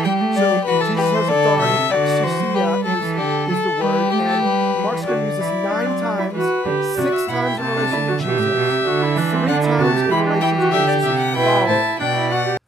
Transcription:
<<
  \new Staff \with { instrumentName = "Violin" } { \time 4/4 \key d \dorian \tempo 4 = 95 g''8 d''8 b'16 a'16 b'16 c''16 d''8 e''8 d''8 c''8 | b'8 a'8 g'8 a'8 b'8 g'16 a'16 b'4 | d''2 b'4 d''16 e''16 fis''16 g''16 | a''4 e''2 fis''8 a''8 |
\key e \minor b''8 g''8 e''16 d''16 e''16 fis''16 g''8 a''8 g''8 fis''8 | }
  \new Staff \with { instrumentName = "Violin" } { \time 4/4 \key d \dorian g'4 fis'8 g'8 a'4 fis'4 | g'8 a'4. g'2 | r1 | r1 |
\key e \minor g'2 b'8 c''8 d''4 | }
  \new Staff \with { instrumentName = "Viola" } { \time 4/4 \key d \dorian r1 | r1 | fis'8 e'8 d'16 c'16 d'16 e'16 fis'8 g'8 fis'8 e'8 | c'16 d'16 e'16 fis'16 g'4 fis'16 e'16 d'16 c'16 d'16 e'16 fis'16 g'16 |
\key e \minor e'16 d'16 e'16 fis'16 g'4 e'4 d'16 e'16 fis'16 g'16 | }
  \new Staff \with { instrumentName = "Cello" } { \clef bass \time 4/4 \key d \dorian g16 a16 g16 fis16 e4 d8 b,16 c16 d8 e16 fis16 | g8 fis16 e16 d8 fis8 g8 a8 g8 fis16 e16 | d8 e8 fis4 e8 d8 c8 b,8 | c8 d8 b,16 a,16 b,16 c16 d8 e8 d8 c8 |
\key e \minor e4 d8 c8 b,8 a,8 b,4 | }
>>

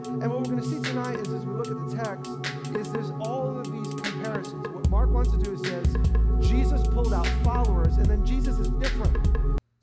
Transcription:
<<
  \new Staff \with { instrumentName = "Ambient pad" } { \time 4/4 \key a \major \tempo 4 = 150 << { <cis b a'>1 | <d cis' gis'>1~ | <d cis' gis'>1 | <cis b a'>1~ |
<cis b a'>1 | <d cis' gis'>1 | } \\ { fis'1 | fis'1~ | fis'1~ | fis'1~ |
fis'1~ | fis'1 | } >> }
  \new Staff \with { instrumentName = "808-style bass" } { \clef bass \time 4/4 \key a \major r1 | r1 | r1 | a,,4. r4 a,,8 a,,4 |
a,,2 b,,8 a,,4 a,,8 | e,,2~ e,,8 e,,8 e,,4 | }
  \new DrumStaff \with { instrumentName = "Drums" } \drummode { \time 4/4 hh4 hh8 hho8 <hc hh>8 hh16 ss16 hh4 | hh4 hh8 hh8 <hc hh>8 hh16 ss16 hh16 ss8. | hh4 \tuplet 3/2 { hh16 r16 r16 hh16 hh16 hh16 } <hc hh>8 hh16 ss16 hh8 ss8 | <hh bd>4 hh8 hh8 <hc hh>8 <hh bd>16 ss16 <hh bd>16 ss8. |
hh4 hh8 hho8 <hc hh>8 <hh bd>16 ss16 hh8 bd8 | <hh bd>4 hh8 hh8 <hc hh>8 <hh bd>16 ss16 <hh bd>16 ss8. | }
>>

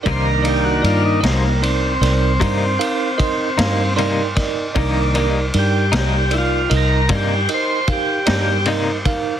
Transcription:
<<
  \new Staff \with { instrumentName = "Tine electric piano" } { \time 12/8 \key c \minor \tempo 4. = 51 <ees' bes' d''>8 <ees' bes' d''>8 <ees' bes' d''>8 <ees' bes' ees''>8 <ees' bes' d''>8 <ees' bes' d''>8 <ees' bes' d''>8 <ees' bes' f''>8 <ees' bes' ees''>8 <ees' bes' f''>8 <ees' bes' d'' c'''>8 <ees' bes' d'' ees''>8 | <ees' bes' d''>8 <ees' bes' d''>8 <ees' bes' d''>8 <ees' bes' d''>8 <ees' bes' d''>8 <ees' bes' ees''>8 <ees' bes' d''>8 <ees' bes' ees''>8 <ees' bes' f''>8 <ees' bes' d''>8 <ees' bes' ees''>8 <ees' bes' f''>8 | }
  \new Staff \with { instrumentName = "Tonewheel organ" } { \time 12/8 \key c \minor <b' c''>16 bes'16 g'16 fis'16 f'16 ees'16 c'16 bes16 c'2. r4 | r4 g'8 g'8 <e' f'>8 bes'8 g'8 c''8 g'4 r4 | }
  \new Staff \with { instrumentName = "Tonewheel organ" } { \time 12/8 \key c \minor <ees bes d'>4. r1 r8 | <ees bes d'>8 r1 r4. | }
  \new Staff \with { instrumentName = "Clean electric guitar" } { \time 12/8 \key c \minor <c g bes ees'>8 <g bes ees'>8 r8 <g bes ees'>8 r4 <c g bes ees'>8 r4 <g bes ees'>8 <c g bes ees'>8 r8 | <c g bes ees'>8 <g bes ees'>8 r8 <g bes ees'>8 r4 <c g bes ees'>8 r4 <g bes ees'>8 <c g bes ees'>8 r8 | }
  \new Staff \with { instrumentName = "Fingered electric bass" } { \clef bass \time 12/8 \key c \minor c,4 g,8 c,4 c,8 g,8 r4 g,4. | c,4 g,8 c,4 c,8 g,8 r4 g,4. | }
  \new DrumStaff \with { instrumentName = "Drums" } \drummode { \time 12/8 <bd cymr>8 cymr8 cymr8 <cymr sn>8 cymr8 <cymr sn>8 <bd cymr>8 cymr8 <bd cymr>8 <cymr sn>8 cymr8 <bd cymr sn>8 | <bd cymr>8 cymr8 cymr8 <cymr sn>8 cymr8 cymr8 <bd cymr>8 cymr8 <bd cymr>8 <cymr sn>8 cymr8 <bd cymr>8 | }
>>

